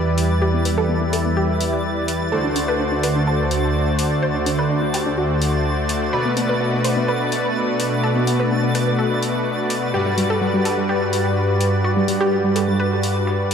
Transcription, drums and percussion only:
0.18 open hi-hat medium
0.42 closed hi-hat medium
0.65 closed hi-hat medium
0.65 open hi-hat loud
0.89 closed hi-hat medium
1.13 open hi-hat medium
1.37 closed hi-hat medium
1.61 closed hi-hat medium
1.61 open hi-hat loud
1.84 closed hi-hat medium
2.08 open hi-hat loud
2.21 snare medium
2.32 closed hi-hat medium
2.56 open hi-hat loud
2.80 closed hi-hat medium
3.03 open hi-hat medium
3.27 closed hi-hat medium
3.51 closed hi-hat medium
3.51 open hi-hat loud
3.75 closed hi-hat medium
3.99 open hi-hat loud
4.22 closed hi-hat medium
4.46 closed hi-hat medium
4.46 open hi-hat loud
4.70 closed hi-hat medium
4.94 open hi-hat medium
5.18 closed hi-hat medium
5.42 closed hi-hat medium
5.42 open hi-hat loud
5.65 closed hi-hat medium
5.89 open hi-hat loud
6.01 snare medium
6.13 closed hi-hat medium
6.37 open hi-hat loud
6.61 closed hi-hat medium
6.84 open hi-hat medium
7.32 open hi-hat medium
7.56 closed hi-hat medium
7.80 open hi-hat medium
8.03 closed hi-hat medium
8.27 closed hi-hat medium
8.27 open hi-hat loud
8.51 closed hi-hat medium
8.75 open hi-hat medium
8.99 closed hi-hat medium
9.23 closed hi-hat medium
9.23 open hi-hat loud
9.46 closed hi-hat medium
9.70 open hi-hat medium
9.82 snare soft
9.94 closed hi-hat medium
10.18 closed hi-hat medium
10.18 open hi-hat loud
10.42 closed hi-hat medium
10.65 open hi-hat medium
10.78 closed hi-hat soft
10.89 closed hi-hat medium
11.13 closed hi-hat medium
11.13 open hi-hat medium
11.37 closed hi-hat medium
11.61 closed hi-hat medium
11.61 open hi-hat medium
11.84 closed hi-hat medium
12.08 closed hi-hat medium
12.08 open hi-hat loud
12.32 closed hi-hat medium
12.56 open hi-hat medium
12.80 closed hi-hat medium
13.03 closed hi-hat medium
13.03 open hi-hat loud
13.27 snare loud
13.27 closed hi-hat medium

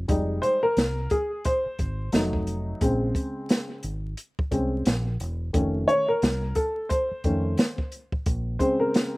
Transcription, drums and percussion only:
0.09 kick loud
0.09 closed hi-hat medium
0.43 closed hi-hat medium
0.77 snare loud
0.77 closed hi-hat medium
1.10 kick medium
1.10 closed hi-hat medium
1.45 kick medium
1.45 closed hi-hat loud
1.79 kick medium
1.79 closed hi-hat medium
2.12 snare loud
2.12 closed hi-hat medium
2.33 kick medium
2.47 closed hi-hat medium
2.81 kick loud
2.81 closed hi-hat medium
3.15 kick medium
3.15 closed hi-hat medium
3.49 snare loud
3.49 closed hi-hat medium
3.83 closed hi-hat medium
4.17 closed hi-hat medium
4.39 kick loud
4.52 kick medium
4.52 closed hi-hat medium
4.86 snare loud
4.86 closed hi-hat medium
5.20 closed hi-hat medium
5.54 kick loud
5.54 closed hi-hat medium
5.89 closed hi-hat medium
6.22 snare loud
6.22 closed hi-hat medium
6.55 kick medium
6.55 closed hi-hat medium
6.90 kick loud
6.90 closed hi-hat medium
7.24 kick medium
7.24 closed hi-hat medium
7.57 snare loud
7.57 closed hi-hat medium
7.78 kick medium
7.92 closed hi-hat medium
8.12 kick medium
8.26 kick loud
8.26 closed hi-hat medium
8.60 kick medium
8.60 closed hi-hat medium
8.94 snare loud
8.94 closed hi-hat medium

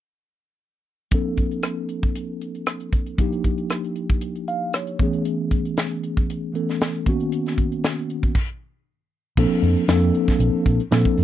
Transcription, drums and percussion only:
1.11 kick medium
1.11 closed hi-hat medium
1.37 kick medium
1.37 closed hi-hat soft
1.51 closed hi-hat soft
1.63 cross-stick medium
1.63 closed hi-hat medium
1.89 closed hi-hat soft
2.03 kick medium
2.03 closed hi-hat soft
2.15 closed hi-hat medium
2.41 closed hi-hat soft
2.55 closed hi-hat soft
2.66 cross-stick medium
2.66 closed hi-hat medium
2.80 closed hi-hat soft
2.93 kick medium
2.93 closed hi-hat soft
3.06 closed hi-hat soft
3.18 kick medium
3.18 closed hi-hat medium
3.33 closed hi-hat soft
3.44 kick medium
3.44 closed hi-hat soft
3.58 closed hi-hat soft
3.70 cross-stick medium
3.70 closed hi-hat medium
3.85 closed hi-hat soft
3.96 closed hi-hat soft
4.10 kick medium
4.10 closed hi-hat soft
4.21 closed hi-hat medium
4.36 closed hi-hat soft
4.48 closed hi-hat soft
4.73 cross-stick medium
4.73 closed hi-hat medium
4.87 closed hi-hat soft
4.99 kick medium
4.99 closed hi-hat soft
5.13 closed hi-hat soft
5.25 closed hi-hat medium
5.51 kick medium
5.51 closed hi-hat soft
5.65 closed hi-hat soft
5.77 snare medium
5.77 closed hi-hat medium
6.03 closed hi-hat medium
6.17 kick medium
6.17 closed hi-hat soft
6.30 closed hi-hat medium
6.55 closed hi-hat medium
6.69 snare soft
6.69 closed hi-hat soft
6.81 snare medium
6.81 closed hi-hat medium
6.95 closed hi-hat soft
7.06 kick medium
7.06 closed hi-hat soft
7.20 closed hi-hat soft
7.32 closed hi-hat medium
7.46 snare soft
7.46 closed hi-hat soft
7.58 kick medium
7.58 closed hi-hat medium
7.72 closed hi-hat soft
7.84 snare medium
7.84 closed hi-hat medium
7.98 closed hi-hat soft
8.10 closed hi-hat soft
8.23 kick medium
8.23 closed hi-hat soft
8.35 kick medium
8.35 crash medium
9.37 kick medium
9.37 crash medium
9.51 closed hi-hat soft
9.64 closed hi-hat medium
9.77 closed hi-hat soft
9.88 snare loud
9.88 closed hi-hat medium
10.03 closed hi-hat soft
10.15 closed hi-hat medium
10.28 kick medium
10.28 snare soft
10.28 closed hi-hat soft
10.40 closed hi-hat medium
10.66 kick medium
10.66 closed hi-hat medium
10.80 closed hi-hat soft
10.92 snare medium
10.92 closed hi-hat medium
11.05 kick medium
11.05 closed hi-hat soft
11.18 open hi-hat medium

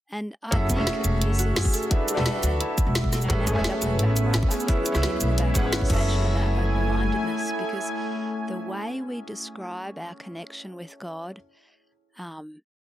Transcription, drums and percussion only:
0.52 kick loud
0.52 closed hi-hat loud
0.70 kick medium
0.70 closed hi-hat medium
0.70 shaker medium
0.78 cross-stick medium
0.87 snare loud
0.87 closed hi-hat medium
1.04 closed hi-hat medium
1.04 shaker medium
1.21 closed hi-hat loud
1.39 closed hi-hat medium
1.39 shaker medium
1.56 snare loud
1.56 closed hi-hat loud
1.56 shaker soft
1.65 kick loud
1.65 cross-stick soft
1.74 open hi-hat medium
1.74 shaker medium
1.83 shaker soft
1.91 kick loud
1.91 closed hi-hat loud
2.08 closed hi-hat medium
2.08 shaker medium
2.17 snare soft
2.26 snare loud
2.26 closed hi-hat medium
2.43 closed hi-hat medium
2.43 shaker medium
2.60 closed hi-hat loud
2.78 kick loud
2.78 closed hi-hat medium
2.78 shaker medium
2.95 snare loud
2.95 closed hi-hat medium
2.95 shaker soft
3.04 kick medium
3.13 snare soft
3.13 open hi-hat medium
3.13 shaker medium
3.22 shaker soft
3.30 kick loud
3.30 closed hi-hat medium
3.47 kick medium
3.47 closed hi-hat medium
3.47 shaker medium
3.56 cross-stick medium
3.64 snare loud
3.64 closed hi-hat medium
3.82 closed hi-hat medium
3.82 shaker medium
3.99 closed hi-hat medium
4.16 closed hi-hat medium
4.16 shaker medium
4.34 snare loud
4.34 closed hi-hat medium
4.34 shaker soft
4.43 kick loud
4.43 cross-stick soft
4.51 open hi-hat medium
4.51 shaker medium
4.60 shaker soft
4.68 kick loud
4.68 closed hi-hat medium
4.77 cross-stick soft
4.86 closed hi-hat medium
4.86 shaker medium
4.95 cross-stick medium
4.95 snare soft
4.95 shaker soft
5.03 snare loud
5.03 closed hi-hat medium
5.21 closed hi-hat medium
5.21 shaker medium
5.38 closed hi-hat medium
5.55 kick loud
5.55 closed hi-hat medium
5.55 shaker medium
5.73 snare loud
5.73 closed hi-hat medium
5.73 shaker soft
5.81 kick medium
5.90 kick loud
5.90 crash medium

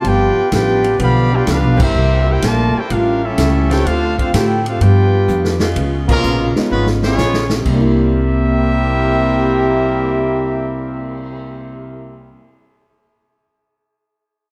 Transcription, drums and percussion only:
0.05 kick soft
0.05 ride medium
0.52 kick soft
0.52 snare medium
0.52 hi-hat pedal medium
0.52 ride medium
0.84 ride medium
1.00 kick soft
1.00 ride medium
1.47 kick soft
1.47 snare medium
1.47 hi-hat pedal medium
1.47 ride medium
1.80 kick loud
1.80 crash medium
2.42 kick soft
2.42 snare medium
2.42 hi-hat pedal medium
2.42 ride medium
2.90 kick soft
2.90 ride medium
3.38 kick soft
3.38 snare medium
3.38 hi-hat pedal medium
3.38 ride medium
3.71 snare medium
3.71 ride medium
3.86 kick soft
3.86 ride medium
4.19 kick medium
4.19 ride medium
4.34 kick soft
4.34 snare medium
4.34 hi-hat pedal medium
4.34 ride medium
4.66 ride medium
4.81 kick soft
4.81 ride medium
5.28 hi-hat pedal medium
5.45 snare medium
5.60 snare loud
5.76 kick soft
5.76 ride medium
6.09 kick medium
6.09 crash medium
6.23 hi-hat pedal medium
6.56 snare medium
6.87 snare medium
7.03 snare medium
7.18 snare medium
7.18 hi-hat pedal medium
7.34 snare medium
7.50 snare loud
7.66 kick medium
7.66 crash medium
7.98 cymbal swell medium

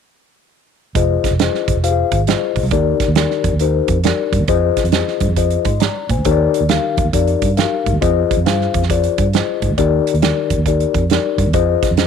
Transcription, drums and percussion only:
0.95 kick loud
0.95 closed hi-hat medium
1.24 kick medium
1.24 snare soft
1.24 closed hi-hat medium
1.39 snare loud
1.39 closed hi-hat medium
1.55 snare soft
1.68 kick medium
1.68 closed hi-hat medium
1.84 closed hi-hat medium
2.12 kick medium
2.12 closed hi-hat medium
2.27 snare loud
2.27 closed hi-hat medium
2.56 kick medium
2.56 open hi-hat soft
2.71 kick loud
2.71 closed hi-hat medium
3.00 kick medium
3.00 snare soft
3.00 closed hi-hat medium
3.15 snare loud
3.15 closed hi-hat medium
3.31 snare soft
3.44 kick medium
3.44 closed hi-hat medium
3.59 closed hi-hat medium
3.88 kick medium
3.88 closed hi-hat medium
4.04 snare medium
4.04 closed hi-hat medium
4.33 kick medium
4.33 closed hi-hat medium
4.48 kick medium
4.48 closed hi-hat medium
4.77 kick medium
4.77 snare soft
4.77 closed hi-hat medium
4.85 closed hi-hat soft
4.92 snare medium
4.92 closed hi-hat medium
5.08 snare soft
5.20 kick medium
5.20 closed hi-hat medium
5.36 kick medium
5.36 closed hi-hat medium
5.50 closed hi-hat soft
5.65 kick medium
5.65 closed hi-hat medium
5.80 snare medium
5.80 closed hi-hat medium
6.09 kick medium
6.09 closed hi-hat medium
6.25 kick loud
6.25 closed hi-hat medium
6.54 closed hi-hat medium
6.69 snare medium
6.69 closed hi-hat medium
6.97 kick medium
6.97 closed hi-hat medium
7.13 kick medium
7.13 closed hi-hat medium
7.27 closed hi-hat soft
7.42 kick medium
7.42 closed hi-hat medium
7.57 snare medium
7.57 closed hi-hat medium
7.86 kick medium
7.86 closed hi-hat medium
8.02 kick loud
8.02 closed hi-hat medium
8.31 kick medium
8.31 closed hi-hat medium
8.46 snare loud
8.46 closed hi-hat medium
8.61 snare soft
8.74 kick medium
8.74 closed hi-hat medium
8.83 snare soft
8.90 kick medium
8.90 closed hi-hat medium
9.04 closed hi-hat medium
9.18 kick medium
9.18 closed hi-hat medium
9.33 snare medium
9.33 closed hi-hat medium
9.62 kick medium
9.62 closed hi-hat medium
9.78 kick medium
9.78 closed hi-hat medium
10.07 closed hi-hat medium
10.15 closed hi-hat soft
10.22 snare loud
10.22 closed hi-hat medium
10.50 kick medium
10.50 closed hi-hat medium
10.66 kick medium
10.66 closed hi-hat medium
10.80 closed hi-hat soft
10.94 kick medium
10.94 closed hi-hat medium
11.10 snare medium
11.10 closed hi-hat medium
11.38 kick medium
11.38 closed hi-hat medium
11.53 kick loud
11.53 closed hi-hat medium
11.83 kick medium
11.83 snare soft
11.83 closed hi-hat medium
11.97 snare loud
11.97 closed hi-hat medium

